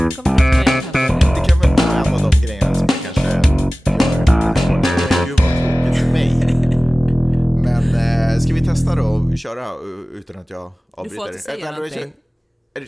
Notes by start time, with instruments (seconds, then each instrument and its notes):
0.11 closed hi-hat
0.25 slap bass C2, closed hi-hat
0.38 slap bass C3, kick, closed hi-hat
0.52 kick, snare, closed hi-hat
0.66 slap bass C3, snare
0.80 snare, closed hi-hat
0.93 slap bass C3, open hi-hat
1.08 slap bass E1, closed hi-hat
1.21 slap bass F1, kick, closed hi-hat
1.35 closed hi-hat
1.49 kick, closed hi-hat
1.63 slap bass F1, kick, closed hi-hat
1.78 slap bass A1, snare
1.90 closed hi-hat
2.04 slap bass G1, closed hi-hat
2.18 closed hi-hat
2.32 kick, closed hi-hat
2.47 closed hi-hat
2.61 slap bass F1, closed hi-hat
2.74 closed hi-hat
2.89 snare
3.02 snare, closed hi-hat
3.16 slap bass F1, open hi-hat
3.31 closed hi-hat
3.44 slap bass F#1, kick, closed hi-hat
3.58 closed hi-hat
3.72 closed hi-hat
3.86 slap bass F#1, closed hi-hat
4.00 slap bass E1, snare
4.12 closed hi-hat
4.27 slap bass A1, kick, closed hi-hat
4.41 closed hi-hat
4.55 slap bass F1, snare
4.69 slap bass F1
4.83 slap bass F2, snare
4.97 snare
5.10 slap bass F2, snare
5.37 slap bass E1, kick, crash